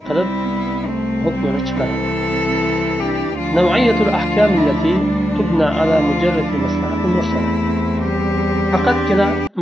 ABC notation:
X:1
M:4/4
L:1/8
Q:1/4=77
K:C
V:1 name="Cello"
E2 C2 A3 G | F3 E D2 F2 | E4 G4 |]
V:2 name="Cello"
C B, C4 C D | D2 D4 D2- | D2 C C3 D2 |]
V:3 name="Cello" clef=bass
G,2 A, G, E,4 | F,2 F,2 G, F, F,2 | G, A,3 G,2 C B, |]
V:4 name="Cello" clef=bass
C,,8 | D,,8 | E,,8 |]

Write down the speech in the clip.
qilib hukmini chiqaradi نوعية الأحكام التي تبنى على مجرد المصلحة المرسلة faqatgina